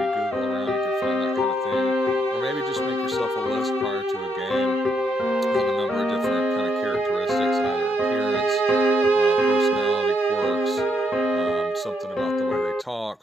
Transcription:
Already playing: grand piano G4, viola G4, flugelhorn F5, celesta A#5
0.32 grand piano C4, flugelhorn D#5
0.67 grand piano G4, flugelhorn D#5
1.02 grand piano C4
1.35 grand piano G4, flugelhorn C5, celesta A#5
1.72 grand piano C4
2.07 grand piano G4
2.41 flugelhorn A#4
2.76 grand piano C4
3.11 flugelhorn G4, grand piano A#4
3.46 grand piano C4
3.81 grand piano G4
4.16 flugelhorn A#4
4.49 grand piano C4, flugelhorn C5
4.85 grand piano G4
5.20 grand piano A#3
5.55 grand piano G4
5.89 grand piano A#3, flugelhorn D#5
6.23 grand piano C4, viola G#4
6.94 grand piano G#4
7.29 grand piano C4, flugelhorn F5
7.64 grand piano G5
7.98 grand piano C4, flugelhorn D#5
8.33 grand piano G#4, flugelhorn D#5
8.69 grand piano C4
9.03 grand piano G#4, flugelhorn C5
9.38 grand piano C4
9.73 grand piano G#4
10.08 flugelhorn D#5
10.43 grand piano C4
10.77 grand piano A#4, flugelhorn D#5
11.12 grand piano C4
11.47 grand piano G#4
11.83 flugelhorn D5
12.17 grand piano C4, flugelhorn C5
12.51 grand piano G#4

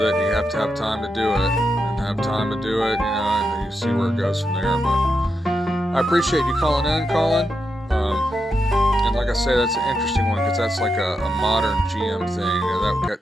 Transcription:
Already playing: upright bass F2, flute D5
0.12 upright piano A3 A4 A5
0.33 upright bass D#2
0.53 upright piano C#3 C#4 C#5
0.95 upright piano G3 G4 G5
1.15 flute G5
1.35 upright bass A#1, upright piano C#4 C#5 C#6, flute A5
1.56 upright piano A#3 A#4 A#5, flute A#5
1.77 upright piano G3 G4 G5
1.97 upright bass G#1
2.18 upright piano C3 C4 C5
2.38 upright piano C3 C4 C5
2.79 upright piano G3 G4 G5, flute G5
2.99 upright bass D#2, upright piano C4 C5 C6, flute G#5
3.19 flute A#5
3.41 upright piano G3 G4 G5
3.61 upright bass G2
3.82 upright piano A#2 A#3 A#4
4.23 upright piano D3 D4 D5
4.43 flute A5
4.63 upright bass C2, upright piano A#3 A#4 A#5, flute A#5
4.84 upright piano G3 G4 G5, flute C6
5.04 upright piano E3 E4 E5
5.24 upright bass F2
5.45 upright piano F3 F4 F5
5.67 upright piano F3 F4 F5
5.98 flute D#6
6.08 upright piano C4 C5 C6, flute E6
6.19 flute D6
6.26 upright bass C2, upright piano F4 F5 F6, flute C#6
6.39 flute C6
6.49 flute D6
6.55 flute E6
6.61 flute D6
6.67 upright piano C4 C5 C6, flute C6
6.78 flute A5
6.88 upright bass A1, flute G5
6.97 flute F5
7.08 upright piano G3 G4 G5, flute E5
7.18 flute D5
7.29 flute D#5
7.50 upright piano C4 C5 C6
7.90 upright bass D2, upright piano F#4 F#5 F#6
8.11 upright piano C4 C5 C6, flute C6
8.31 upright piano A3 A4 A5, flute E5
8.51 upright bass G1, flute A5
8.71 upright piano G3 G4 G5, flute C6
8.92 upright piano G3 G4 G5, flute A#5
9.13 flute D5
9.33 upright piano A#3 A#4 A#5, flute F5
9.55 upright bass D2, flute A5
9.74 upright piano G3 G4 G5, flute A#5
9.95 upright piano A#3 A#4 A#5, flute A5
10.15 upright bass F#2, flute G5
10.35 upright piano C#4 C#5 C#6, flute F5
10.58 flute E5
10.77 upright piano F#4 F#5 F#6, flute F5
10.99 flute F#5
11.18 upright bass C#2, upright piano C#4 C#5 C#6, flute A#5
11.38 upright piano F#4 F#5 F#6
11.59 upright piano C#4 C#5 C#6
11.78 upright bass F2
12.00 upright piano A3 A4 A5
12.20 upright piano F3 F4 F5
12.42 flute D6
12.61 upright piano A3 A4 A5, flute C6
12.82 upright bass C2
13.02 upright piano F3 F4 F5

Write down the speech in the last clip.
it, you have to have time to do it and have time to do it, you know, and you see where it goes from there. But I appreciate you calling in, Colin. Um, and like I say, that's an interesting one because that's like a, a, modern GM thing. That